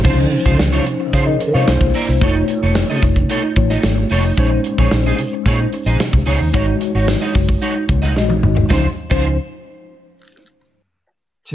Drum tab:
CC |x---------------|----------------|----------------|----------------|
HH |--x-x-x-x-x-x-o-|x-x-x-x-x-x-x-o-|x-x-x-x-x-x-x-o-|x-x-x-o-x-x-----|
SD |----o------ooo-o|----o-o----oo---|----o-------o---|----o-o----oo---|
T1 |----------------|----------------|----------------|-------------o--|
T2 |----------------|----------------|----------------|--------------o-|
FT |----------------|----------------|----------------|---------------o|
BD |o--o----o----o--|o-----oo--o-----|o--o----o----o--|o-----oo--o-----|

CC |---x------------|
HH |----------------|
SD |o---------------|
T1 |----------------|
T2 |----------------|
FT |----------------|
BD |o--o------------|